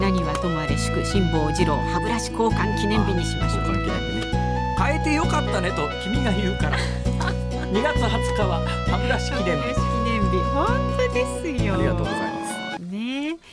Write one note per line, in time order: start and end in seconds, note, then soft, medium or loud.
0.00 0.65 B1 loud
0.00 0.23 C#4 soft
0.00 0.23 F#4 soft
0.00 0.23 B4 medium
0.00 0.41 C#5 medium
0.22 0.46 F#3 medium
0.22 0.47 C#4 medium
0.22 0.46 F#4 medium
0.22 0.44 B4 medium
0.43 0.69 F#4 soft
0.43 0.68 B4 soft
0.43 1.13 E5 loud
0.48 0.68 C#4 soft
0.67 1.12 A1 loud
0.67 0.91 A3 medium
0.67 0.92 B3 medium
0.67 0.91 E4 medium
0.67 0.90 B4 medium
0.91 1.13 B3 soft
0.91 1.14 E4 soft
0.91 1.14 B4 medium
1.12 1.57 A1 loud
1.12 1.37 A3 medium
1.12 1.37 B3 medium
1.12 1.36 E4 medium
1.12 1.38 F#5 loud
1.16 1.35 B4 medium
1.36 1.58 B3 soft
1.36 1.59 E4 soft
1.36 1.60 B4 medium
1.36 1.58 G#5 medium
1.59 2.47 A1 loud
1.59 1.83 A3 medium
1.59 1.83 B3 medium
1.59 1.82 E4 medium
1.59 1.81 B4 medium
1.59 2.24 A5 medium
1.82 2.05 B3 soft
1.82 2.06 E4 soft
1.82 2.05 B4 medium
2.05 2.28 A3 medium
2.05 2.29 B3 medium
2.05 2.28 E4 medium
2.05 2.27 B4 medium
2.28 2.50 B3 soft
2.28 2.50 E4 soft
2.28 2.51 B4 medium
2.50 2.94 A1 medium
2.50 2.73 A3 medium
2.50 2.74 B3 medium
2.50 2.73 E4 medium
2.50 2.71 B4 medium
2.50 2.97 A5 loud
2.73 2.96 B3 soft
2.73 2.97 E4 soft
2.73 2.96 B4 soft
2.96 3.39 A1 loud
2.96 3.19 A3 medium
2.96 3.20 B3 medium
2.96 3.19 E4 medium
2.96 3.17 B4 medium
2.96 3.21 G#5 loud
3.19 3.42 B3 soft
3.19 3.42 E4 soft
3.19 3.42 B4 medium
3.19 3.44 F#5 medium
3.41 4.29 A1 medium
3.41 3.65 A3 medium
3.41 3.65 B3 medium
3.41 3.65 E4 medium
3.41 3.63 B4 medium
3.41 3.88 E5 medium
3.64 3.87 B3 soft
3.64 3.88 E4 soft
3.64 3.87 B4 medium
3.87 4.10 A3 medium
3.87 4.11 B3 medium
3.87 4.10 E4 medium
3.87 4.09 B4 medium
3.87 3.96 C#5 medium
3.87 3.95 D#5 medium
3.87 4.31 F#5 loud
4.10 4.32 B3 soft
4.10 4.33 E4 soft
4.10 4.32 B4 soft
4.32 4.76 B1 loud
4.32 4.55 B2 medium
4.32 4.56 F#3 medium
4.32 4.56 B3 medium
4.32 4.56 C#4 medium
4.32 4.54 B4 medium
4.32 4.59 G#5 loud
4.55 4.78 B3 soft
4.55 4.79 C#4 soft
4.55 4.78 B4 medium
4.55 4.81 A5 medium
4.78 5.21 B1 medium
4.78 5.01 F#3 medium
4.78 5.02 B3 medium
4.78 5.01 C#4 medium
4.78 5.00 B4 medium
4.78 5.26 G#5 loud
5.01 5.23 B3 soft
5.01 5.23 C#4 soft
5.01 5.24 B4 soft
5.23 6.11 B1 loud
5.23 5.46 B2 medium
5.23 5.47 F#3 medium
5.23 5.46 B3 medium
5.23 5.46 C#4 medium
5.23 5.44 B4 medium
5.23 5.46 F#5 medium
5.45 5.68 B3 soft
5.45 5.68 C#4 medium
5.45 5.55 G#4 medium
5.45 5.69 B4 medium
5.45 5.56 B4 medium
5.45 5.72 D#5 medium
5.68 5.91 F#3 medium
5.68 5.92 B3 medium
5.68 5.92 C#4 medium
5.68 5.90 B4 medium
5.68 5.94 E5 medium
5.92 6.14 B3 soft
5.92 6.14 C#4 soft
5.92 6.15 B4 soft
5.92 6.60 F#5 medium
6.14 6.57 B1 loud
6.14 6.37 B2 medium
6.14 6.38 F#3 medium
6.14 6.38 B3 medium
6.14 6.38 C#4 medium
6.14 6.36 B4 medium
6.37 6.60 B3 soft
6.37 6.61 C#4 medium
6.37 6.60 B4 medium
6.60 7.03 B1 loud
6.60 6.83 F#3 medium
6.60 6.83 B3 medium
6.60 6.84 C#4 medium
6.60 6.83 B4 medium
6.84 7.05 B3 soft
6.84 7.05 C#4 medium
6.84 7.06 B4 medium
7.05 7.92 B1 loud
7.05 7.28 B2 medium
7.05 7.28 F#3 medium
7.05 7.28 B3 medium
7.05 7.28 C#4 medium
7.05 7.27 B4 medium
7.28 7.51 B3 medium
7.28 7.51 C#4 medium
7.28 7.51 B4 medium
7.51 7.74 F#3 medium
7.51 7.74 B3 medium
7.51 7.74 C#4 medium
7.51 7.72 B4 medium
7.73 7.96 B3 soft
7.73 7.96 C#4 soft
7.73 7.81 F#4 medium
7.73 7.81 G#4 medium
7.73 7.96 B4 soft
7.73 8.43 B4 loud
7.95 8.38 B1 loud
7.95 8.19 B2 medium
7.95 8.19 F#3 medium
7.95 8.19 B3 medium
7.95 8.18 C#4 medium
7.95 8.17 B4 medium
8.18 8.40 B3 soft
8.18 8.41 C#4 soft
8.18 8.41 B4 medium
8.40 8.84 B1 loud
8.40 8.64 F#3 medium
8.40 8.64 B3 medium
8.40 8.63 C#4 medium
8.40 8.61 B4 medium
8.40 8.64 D#5 medium
8.62 8.86 B3 soft
8.62 8.87 C#4 soft
8.62 8.86 B4 soft
8.62 8.86 E5 loud
8.86 9.74 B1 loud
8.86 9.09 B2 medium
8.86 9.10 F#3 medium
8.86 9.10 B3 medium
8.86 9.09 C#4 medium
8.86 9.08 B4 medium
8.86 9.30 F#5 loud
9.09 9.32 B3 soft
9.09 9.32 C#4 medium
9.09 9.32 B4 medium
9.32 9.55 F#3 medium
9.32 9.55 B3 medium
9.32 9.55 C#4 medium
9.32 9.53 B4 medium
9.32 9.80 D#5 loud
9.54 9.77 B3 soft
9.54 9.77 C#4 soft
9.54 9.77 B4 soft
9.77 10.20 B1 loud
9.77 10.00 B2 medium
9.77 10.00 F#3 medium
9.77 10.01 B3 medium
9.77 10.00 C#4 medium
9.77 9.98 B4 medium
9.77 11.37 C#5 loud
10.00 10.21 B3 soft
10.00 10.22 C#4 medium
10.00 10.23 B4 medium
10.21 10.65 B1 loud
10.21 10.45 F#3 medium
10.21 10.45 B3 medium
10.21 10.44 C#4 medium
10.21 10.43 B4 medium
10.44 10.67 B3 medium
10.44 10.67 C#4 medium
10.44 10.67 B4 medium
10.67 11.55 B1 loud
10.67 10.90 B2 medium
10.67 10.90 F#3 medium
10.67 10.90 B3 medium
10.67 10.89 C#4 medium
10.67 10.88 B4 medium
10.89 11.12 B3 medium
10.89 11.13 C#4 medium
10.89 11.13 B4 medium
11.12 11.36 F#3 medium
11.12 11.36 B3 medium
11.12 11.35 C#4 medium
11.12 11.34 B4 medium
11.35 11.59 B3 soft
11.35 11.58 C#4 soft
11.35 11.58 B4 medium
11.58 11.80 A1 loud
11.58 11.81 A2 medium
11.58 11.82 E3 medium
11.58 11.82 A3 medium
11.58 11.80 C#4 loud
11.58 11.80 E4 loud
11.58 11.79 A4 medium
11.80 12.03 A1 medium
11.80 12.03 A3 medium
11.80 12.03 C#4 soft
11.80 12.04 E4 medium
11.80 12.04 A4 medium
12.03 12.27 A2 medium
12.03 12.27 E3 medium
12.03 12.27 A3 medium
12.03 12.26 C#4 medium
12.03 12.26 E4 medium
12.03 12.25 A4 medium
12.03 12.31 A5 loud
12.26 12.47 A3 soft
12.26 12.48 C#4 soft
12.26 12.49 E4 soft
12.26 12.49 A4 medium
12.26 12.53 G#5 medium
12.48 12.72 A3 medium
12.48 12.72 C#4 medium
12.48 12.71 E4 medium
12.48 12.70 A4 medium
12.48 12.75 F#5 medium
12.71 12.77 C#4 medium
12.71 12.77 E4 medium
12.71 12.77 A4 medium